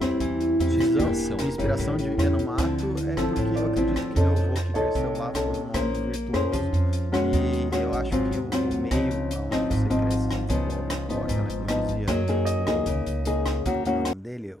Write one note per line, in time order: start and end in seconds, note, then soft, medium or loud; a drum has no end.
0.00 0.10 E2 medium
0.00 0.18 A2 medium
0.00 0.57 G3 medium
0.00 0.57 C4 medium
0.00 0.57 E4 medium
0.00 1.01 E5 soft
0.00 kick soft
0.00 cross-stick medium
0.00 closed hi-hat soft
0.20 0.57 E2 medium
0.20 0.97 E3 medium
0.20 kick soft
0.20 closed hi-hat soft
0.41 closed hi-hat soft
0.60 0.78 E2 medium
0.60 0.96 G3 soft
0.60 0.96 C4 soft
0.60 0.97 E4 medium
0.60 closed hi-hat soft
0.80 kick soft
0.80 cross-stick medium
0.80 closed hi-hat soft
0.99 1.55 E1 medium
0.99 1.58 E3 medium
0.99 1.55 A#3 medium
0.99 1.56 D4 soft
0.99 1.56 G4 medium
0.99 kick medium
0.99 closed hi-hat soft
1.19 closed hi-hat soft
1.39 1.76 A#4 soft
1.39 cross-stick medium
1.39 closed hi-hat soft
1.58 1.68 G1 medium
1.58 2.15 G3 medium
1.58 2.15 C#4 medium
1.58 2.15 E4 medium
1.58 kick soft
1.58 closed hi-hat soft
1.78 2.15 A1 medium
1.78 2.55 A2 medium
1.78 kick soft
1.78 closed hi-hat soft
1.99 closed hi-hat soft
2.18 2.36 E2 medium
2.18 2.44 G3 medium
2.18 2.44 C#4 medium
2.18 2.44 E4 medium
2.18 cross-stick soft
2.18 closed hi-hat soft
2.38 kick soft
2.38 closed hi-hat soft
2.58 3.13 D2 medium
2.58 3.35 D3 medium
2.58 2.97 F3 soft
2.58 2.97 C4 medium
2.58 2.98 E4 soft
2.58 kick medium
2.58 cross-stick medium
2.58 closed hi-hat soft
2.79 closed hi-hat soft
2.97 closed hi-hat soft
3.17 3.26 A1 medium
3.17 3.73 F3 medium
3.17 3.73 C4 medium
3.17 3.74 E4 medium
3.17 3.83 A4 medium
3.17 kick soft
3.17 cross-stick medium
3.17 closed hi-hat soft
3.36 3.74 A1 medium
3.36 4.14 A2 soft
3.36 kick medium
3.36 closed hi-hat soft
3.56 4.21 D5 soft
3.56 closed hi-hat soft
3.76 3.95 A1 medium
3.76 4.13 F3 medium
3.76 4.13 C4 medium
3.76 4.14 E4 medium
3.76 closed hi-hat soft
3.96 kick soft
3.96 cross-stick medium
3.96 closed hi-hat soft
4.16 4.72 F2 medium
4.16 4.93 F3 soft
4.16 4.55 C#4 medium
4.16 4.56 D#4 medium
4.16 4.56 A4 medium
4.16 kick medium
4.16 closed hi-hat soft
4.36 closed hi-hat soft
4.56 cross-stick soft
4.56 closed hi-hat soft
4.74 4.85 C2 medium
4.74 5.32 D#4 medium
4.74 5.32 A4 medium
4.74 5.40 C#5 soft
4.74 kick soft
4.74 closed hi-hat soft
4.95 5.32 C2 medium
4.95 5.72 C3 soft
4.95 kick medium
4.95 closed hi-hat soft
5.15 closed hi-hat soft
5.34 5.53 C2 medium
5.34 5.60 C#4 soft
5.34 5.61 D#4 soft
5.34 5.61 A4 medium
5.34 cross-stick medium
5.34 closed hi-hat soft
5.54 kick soft
5.54 closed hi-hat soft
5.74 6.30 A#1 medium
5.74 6.51 A#3 medium
5.74 6.14 C#4 soft
5.74 6.14 G#4 soft
5.74 6.14 C5 medium
5.74 kick medium
5.74 cross-stick medium
5.74 closed hi-hat soft
5.95 closed hi-hat soft
6.14 closed hi-hat soft
6.33 6.52 F2 medium
6.33 7.09 C#4 medium
6.33 7.10 G#4 medium
6.33 7.10 C5 medium
6.33 kick soft
6.33 cross-stick medium
6.33 closed hi-hat soft
6.52 6.72 F2 medium
6.52 7.30 F3 medium
6.52 kick medium
6.52 closed hi-hat soft
6.73 7.28 F2 medium
6.73 closed hi-hat soft
6.93 closed hi-hat soft
7.12 7.69 G#3 medium
7.12 7.69 C#4 medium
7.12 7.69 F#4 medium
7.12 kick soft
7.12 cross-stick medium
7.12 closed hi-hat soft
7.33 7.88 D#2 medium
7.33 8.10 D#3 medium
7.33 kick medium
7.33 closed hi-hat soft
7.53 closed hi-hat soft
7.71 8.10 G#3 medium
7.71 8.10 C#4 medium
7.71 8.10 F#4 medium
7.71 cross-stick medium
7.71 closed hi-hat soft
7.92 8.12 A#1 medium
7.92 kick soft
7.92 closed hi-hat soft
8.11 8.31 G#1 medium
8.11 8.89 G#2 medium
8.11 8.37 F#3 medium
8.11 8.38 C4 medium
8.11 8.38 F4 medium
8.11 kick medium
8.11 closed hi-hat soft
8.31 8.87 D#2 medium
8.31 closed hi-hat soft
8.52 8.88 F#3 medium
8.52 8.88 C4 medium
8.52 8.88 F4 medium
8.52 cross-stick medium
8.52 closed hi-hat soft
8.71 kick soft
8.71 closed hi-hat soft
8.91 9.47 C#2 medium
8.91 9.68 C#3 medium
8.91 9.30 F3 medium
8.91 9.31 C4 medium
8.91 9.31 D#4 medium
8.91 kick medium
8.91 cross-stick medium
8.91 closed hi-hat soft
9.11 closed hi-hat soft
9.31 closed hi-hat soft
9.51 9.69 G#1 medium
9.51 9.87 F3 medium
9.51 9.87 C4 medium
9.51 9.88 D#4 medium
9.51 kick soft
9.51 cross-stick medium
9.51 closed hi-hat soft
9.70 9.89 G#1 medium
9.70 10.47 G#2 medium
9.70 kick medium
9.70 closed hi-hat soft
9.90 10.46 G#1 medium
9.90 10.46 F3 medium
9.90 10.46 C4 medium
9.90 10.46 D#4 medium
9.90 closed hi-hat soft
10.11 closed hi-hat soft
10.30 kick soft
10.30 cross-stick medium
10.30 closed hi-hat soft
10.49 11.05 C#2 medium
10.49 11.26 C#3 medium
10.49 11.06 F3 soft
10.49 11.06 B3 medium
10.49 11.06 D#4 medium
10.49 kick medium
10.49 closed hi-hat soft
10.70 closed hi-hat soft
10.90 cross-stick medium
10.90 closed hi-hat soft
11.09 11.27 G#1 medium
11.09 11.65 F3 medium
11.09 11.65 B3 medium
11.09 11.65 D#4 medium
11.09 kick soft
11.09 closed hi-hat soft
11.28 11.47 G#1 medium
11.28 12.06 G#2 medium
11.28 kick medium
11.28 closed hi-hat soft
11.48 12.04 G#1 medium
11.48 closed hi-hat soft
11.68 11.94 F3 medium
11.68 11.94 B3 soft
11.68 11.94 D#4 medium
11.68 cross-stick medium
11.68 closed hi-hat soft
11.88 kick soft
11.88 closed hi-hat soft
12.07 12.63 F#2 medium
12.07 12.85 F#3 medium
12.07 12.19 A#3 medium
12.07 12.20 D#4 medium
12.07 12.20 G#4 medium
12.07 kick medium
12.07 cross-stick medium
12.07 closed hi-hat soft
12.28 12.64 A#3 soft
12.28 12.64 D#4 medium
12.28 12.65 G#4 medium
12.28 closed hi-hat soft
12.45 13.12 D#5 medium
12.45 closed hi-hat soft
12.66 12.85 C#2 medium
12.66 13.23 A#3 medium
12.66 13.24 D#4 medium
12.66 13.24 G#4 medium
12.66 kick soft
12.66 cross-stick medium
12.66 closed hi-hat soft
12.86 13.05 C#2 medium
12.86 13.64 C#3 soft
12.86 kick medium
12.86 closed hi-hat soft
13.06 13.62 C#2 medium
13.06 closed hi-hat soft
13.25 13.64 A#3 medium
13.25 13.65 D#4 soft
13.25 13.65 G#4 medium
13.25 closed hi-hat soft
13.46 kick soft
13.46 cross-stick medium
13.46 closed hi-hat soft
13.65 14.13 D#2 medium
13.65 14.13 D#3 soft
13.65 13.83 A#3 medium
13.65 13.83 C#4 medium
13.65 13.83 F#4 medium
13.65 kick medium
13.65 closed hi-hat soft
13.85 14.13 A#3 medium
13.85 14.13 C#4 medium
13.85 14.13 F#4 medium
13.85 closed hi-hat soft
14.05 cross-stick medium
14.05 closed hi-hat soft